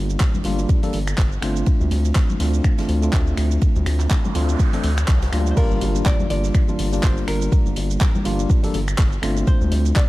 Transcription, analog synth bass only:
0.00 0.17 G1 loud
0.45 0.66 G1 medium
0.94 1.14 G1 loud
1.18 1.39 G1 medium
1.42 1.63 G1 medium
1.81 1.89 D2 loud
1.91 2.12 D2 loud
2.40 2.61 D2 medium
2.89 3.09 D2 loud
3.13 3.34 D2 medium
3.38 3.58 D2 medium
3.76 3.84 D2 loud
3.86 4.07 D2 loud
4.35 4.56 D2 medium
4.84 5.04 D2 medium
5.08 5.29 C2 medium
5.33 5.53 D2 medium
5.71 5.79 G1 loud
5.81 6.02 G1 loud
6.30 6.51 G1 medium
6.79 7.00 G1 loud
7.03 7.24 G1 medium
7.28 7.48 G1 medium
7.66 7.75 G1 loud
7.77 7.97 G1 loud
8.25 8.46 G1 medium
8.74 8.95 G1 loud
8.99 9.19 G1 medium
9.23 9.44 G1 medium
9.61 9.70 D2 loud
9.72 9.92 D2 loud

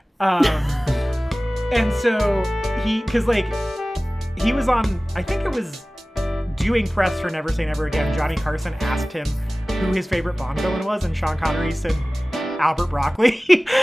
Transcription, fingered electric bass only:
0.44 0.82 A1 loud
0.88 1.26 B1 medium
1.32 1.70 A1 medium
1.76 1.97 B1 medium
2.20 2.58 A1 medium
2.64 2.86 G1 medium
3.08 3.68 A1 medium
3.96 4.34 E1 loud
4.40 4.78 F#1 medium
4.84 5.22 E1 medium
5.28 5.50 G1 medium
6.17 6.55 F#1 medium
6.61 7.20 E1 loud
7.49 7.87 A1 loud
7.93 8.31 B1 medium
8.37 8.75 A1 medium
8.81 9.03 B1 medium
9.25 9.63 A1 medium
9.69 9.91 G1 medium
10.13 10.73 A1 medium
11.01 11.39 E1 loud
11.45 11.84 G1 medium
11.89 12.28 B1 medium
12.78 13.15 E1 loud

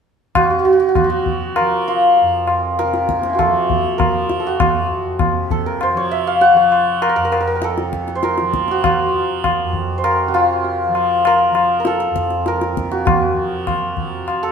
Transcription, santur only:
0.36 0.43 F#4 medium
0.43 0.50 F#4 medium
0.50 0.59 F#4 medium
0.59 0.64 F#4 medium
0.65 0.72 F#4 medium
0.73 0.79 F#4 medium
0.80 0.88 F#4 medium
0.89 0.96 F#4 medium
0.96 1.04 F#4 medium
1.04 1.09 F#4 medium
1.10 1.94 F#4 medium
1.56 2.78 A#4 medium
1.88 3.33 F4 medium
2.79 3.45 A#4 medium
3.19 3.45 A#3 soft
3.19 6.03 C4 soft
3.26 5.89 C#4 soft
3.26 6.33 E4 soft
3.33 4.53 F4 soft
3.33 4.46 F#4 soft
3.39 4.04 A4 medium
3.98 4.46 A#4 medium
4.40 5.51 A4 medium
4.47 4.61 F#4 medium
4.61 6.33 F#4 medium
5.51 5.72 A4 medium
5.66 7.02 A#4 medium
5.83 6.03 C5 medium
5.97 6.56 C#5 medium
6.11 6.33 E5 medium
6.27 6.47 F5 medium
6.41 8.55 F#5 medium
6.57 8.21 C#5 medium
7.02 7.09 A#4 medium
7.09 7.16 A#4 medium
7.16 7.24 A#4 medium
7.25 7.31 A#4 medium
7.32 7.40 A#4 medium
7.40 7.47 A#4 medium
7.47 7.55 A#4 medium
7.55 7.70 A#4 medium
7.64 8.30 A4 medium
8.15 9.97 C5 medium
8.24 10.04 A#4 medium
8.71 8.85 F#4 medium
8.85 10.28 F#4 medium
9.98 12.62 C5 medium
10.04 11.27 A#4 medium
10.28 10.40 F#4 medium
10.34 12.97 F4 medium
11.27 11.79 A#4 medium
11.80 11.93 A#4 medium
11.87 12.54 A4 medium
12.48 14.49 A#4 medium
12.91 13.05 F#4 medium
13.05 14.51 F#4 medium
14.43 14.51 A4 medium

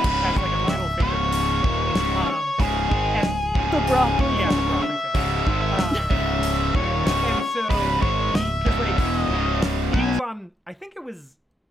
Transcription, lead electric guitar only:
0.00 0.38 B4 medium
0.38 0.67 C#5 medium
0.70 1.02 E5 medium
1.02 2.28 C#5 medium
2.30 2.61 C#5 medium
2.60 4.24 G#4 medium
4.21 4.85 C#5 medium
4.82 5.60 E5 loud
5.61 6.09 E5 medium
6.10 6.76 E5 medium
6.75 7.06 C#5 medium
7.07 7.39 C#5 medium
7.40 7.69 C#5 medium
7.70 8.01 B4 medium
8.02 8.35 C#5 medium
8.35 9.16 E5 medium
9.16 9.58 D#5 medium
9.93 10.19 G#5 medium

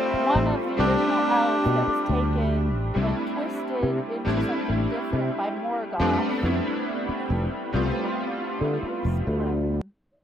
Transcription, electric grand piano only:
0.00 0.77 G3 loud
0.00 0.78 A3 medium
0.00 0.78 C4 medium
0.00 0.79 D4 medium
0.00 0.74 F4 medium
0.00 2.97 E5 loud
0.77 2.90 G3 medium
0.77 2.90 A3 medium
0.77 2.91 C4 medium
0.77 2.91 D4 medium
0.77 2.91 G4 medium
2.94 4.20 G3 medium
2.94 4.21 A3 medium
2.94 4.21 C4 medium
2.94 4.21 D4 medium
2.94 4.22 E4 medium
4.25 5.94 G3 medium
4.25 5.95 A3 medium
4.25 5.95 C4 medium
4.25 5.95 D4 medium
4.25 5.96 E4 medium
5.99 6.38 G3 medium
5.99 6.38 A3 medium
5.99 6.39 B3 medium
5.99 6.39 C4 medium
5.99 6.39 D4 loud
6.42 7.68 G3 medium
6.42 7.69 A3 medium
6.42 7.69 B3 medium
6.42 7.69 C4 medium
6.42 7.70 E4 medium
7.73 9.45 G3 medium
7.73 9.45 A3 medium
7.73 9.45 B3 medium
7.73 9.46 C4 medium
7.73 9.46 F4 medium

